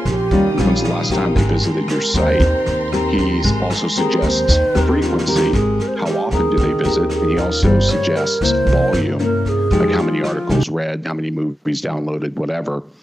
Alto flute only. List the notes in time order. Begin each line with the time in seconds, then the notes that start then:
0.08 G4
1.90 A#4
2.16 C5
3.99 G#4
4.26 C5
5.03 F4
5.30 G4
5.55 G#4
5.82 A#4
5.88 C5
5.96 A#4
6.08 G4
6.33 G#4
7.14 G#4
7.39 A#4
7.65 C5
7.90 C#5
8.17 A#4
8.43 C5
9.23 A#4
9.49 G#4
10.00 F4
10.53 G4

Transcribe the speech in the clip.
When's the last time they visited your site? He also suggests frequency. How often do they visit? And he also suggests volume like how many articles read, how many movies downloaded, whatever.